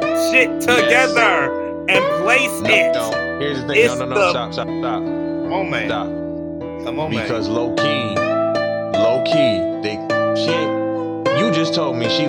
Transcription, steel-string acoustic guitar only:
0, 0, Header, 1, 2, 480
1, 0, Start_track
1, 0, Tempo, 775194
1, 1933, Time_signature, 12, 3, 24, 8
1, 7604, End_track
2, 0, Start_track
2, 0, Title_t, "Steel-string acoustic guitar"
2, 0, Program_c, 0, 25
2, 0, Note_on_c, 0, 40, 74
2, 0, Note_on_c, 0, 52, 60
2, 0, Note_on_c, 0, 62, 47
2, 12, Note_on_c, 0, 64, 60
2, 243, Note_off_c, 0, 62, 0
2, 250, Note_on_c, 0, 62, 58
2, 487, Note_off_c, 0, 40, 0
2, 489, Note_on_c, 0, 40, 66
2, 723, Note_off_c, 0, 62, 0
2, 730, Note_on_c, 0, 62, 52
2, 1208, Note_off_c, 0, 52, 0
2, 1211, Note_on_c, 0, 52, 64
2, 1458, Note_off_c, 0, 64, 0
2, 1461, Note_on_c, 0, 64, 60
2, 1691, Note_off_c, 0, 62, 0
2, 1696, Note_on_c, 0, 59, 57
2, 1816, Note_off_c, 0, 59, 0
2, 1816, Note_on_c, 0, 62, 49
2, 1901, Note_off_c, 0, 40, 0
2, 1934, Note_off_c, 0, 62, 0
2, 1940, Note_on_c, 0, 40, 74
2, 2178, Note_on_c, 0, 62, 61
2, 2197, Note_off_c, 0, 52, 0
2, 2197, Note_off_c, 0, 64, 0
2, 2657, Note_on_c, 0, 52, 60
2, 2897, Note_on_c, 0, 64, 59
2, 3128, Note_off_c, 0, 62, 0
2, 3135, Note_on_c, 0, 62, 60
2, 3360, Note_off_c, 0, 40, 0
2, 3368, Note_on_c, 0, 40, 71
2, 3608, Note_off_c, 0, 62, 0
2, 3615, Note_on_c, 0, 62, 56
2, 4088, Note_off_c, 0, 52, 0
2, 4091, Note_on_c, 0, 52, 63
2, 4337, Note_off_c, 0, 64, 0
2, 4339, Note_on_c, 0, 64, 64
2, 4572, Note_off_c, 0, 62, 0
2, 4581, Note_on_c, 0, 62, 53
2, 4780, Note_off_c, 0, 40, 0
2, 4787, Note_off_c, 0, 62, 0
2, 4819, Note_on_c, 0, 45, 73
2, 5066, Note_on_c, 0, 60, 61
2, 5536, Note_off_c, 0, 52, 0
2, 5539, Note_on_c, 0, 52, 60
2, 5780, Note_off_c, 0, 64, 0
2, 5782, Note_on_c, 0, 64, 59
2, 6013, Note_off_c, 0, 60, 0
2, 6020, Note_on_c, 0, 60, 55
2, 6246, Note_off_c, 0, 45, 0
2, 6253, Note_on_c, 0, 45, 68
2, 6491, Note_off_c, 0, 60, 0
2, 6499, Note_on_c, 0, 60, 52
2, 6965, Note_off_c, 0, 52, 0
2, 6968, Note_on_c, 0, 52, 63
2, 7213, Note_off_c, 0, 64, 0
2, 7215, Note_on_c, 0, 64, 64
2, 7447, Note_off_c, 0, 60, 0
2, 7454, Note_on_c, 0, 60, 55
2, 7604, Note_off_c, 0, 45, 0
2, 7604, Note_off_c, 0, 52, 0
2, 7604, Note_off_c, 0, 60, 0
2, 7604, Note_off_c, 0, 64, 0
2, 7604, End_track
0, 0, End_of_file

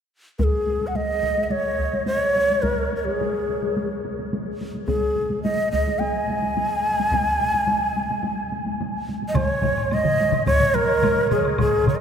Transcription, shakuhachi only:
0, 0, Header, 1, 2, 480
1, 0, Start_track
1, 0, Tempo, 560224
1, 334, Time_signature, 4, 2, 24, 8
1, 10288, End_track
2, 0, Start_track
2, 0, Title_t, "Shakuhachi"
2, 0, Program_c, 0, 77
2, 332, Note_on_c, 0, 70, 56
2, 373, Note_on_c, 0, 68, 61
2, 382, Note_off_c, 0, 70, 0
2, 746, Note_on_c, 0, 78, 41
2, 759, Note_off_c, 0, 68, 0
2, 821, Note_on_c, 0, 75, 68
2, 834, Note_off_c, 0, 78, 0
2, 1227, Note_off_c, 0, 75, 0
2, 1227, Note_on_c, 0, 75, 43
2, 1295, Note_on_c, 0, 73, 72
2, 1308, Note_off_c, 0, 75, 0
2, 1764, Note_off_c, 0, 73, 0
2, 1769, Note_on_c, 0, 73, 69
2, 2248, Note_on_c, 0, 70, 62
2, 2261, Note_off_c, 0, 73, 0
2, 2531, Note_off_c, 0, 70, 0
2, 2536, Note_on_c, 0, 70, 37
2, 2611, Note_on_c, 0, 68, 49
2, 2624, Note_off_c, 0, 70, 0
2, 3334, Note_off_c, 0, 68, 0
2, 4178, Note_on_c, 0, 68, 62
2, 4624, Note_off_c, 0, 68, 0
2, 4652, Note_on_c, 0, 75, 65
2, 4877, Note_off_c, 0, 75, 0
2, 4896, Note_on_c, 0, 75, 71
2, 5132, Note_on_c, 0, 80, 76
2, 5145, Note_off_c, 0, 75, 0
2, 7534, Note_off_c, 0, 80, 0
2, 7953, Note_on_c, 0, 75, 57
2, 8017, Note_on_c, 0, 73, 81
2, 8030, Note_off_c, 0, 75, 0
2, 8513, Note_on_c, 0, 75, 86
2, 8526, Note_off_c, 0, 73, 0
2, 8959, Note_off_c, 0, 75, 0
2, 8964, Note_on_c, 0, 73, 77
2, 9206, Note_on_c, 0, 70, 79
2, 9219, Note_off_c, 0, 73, 0
2, 9686, Note_off_c, 0, 70, 0
2, 9692, Note_on_c, 0, 68, 59
2, 9915, Note_off_c, 0, 68, 0
2, 9940, Note_on_c, 0, 68, 63
2, 10160, Note_off_c, 0, 68, 0
2, 10186, Note_on_c, 0, 73, 55
2, 10243, Note_on_c, 0, 75, 55
2, 10255, Note_off_c, 0, 73, 0
2, 10288, Note_off_c, 0, 75, 0
2, 10288, End_track
0, 0, End_of_file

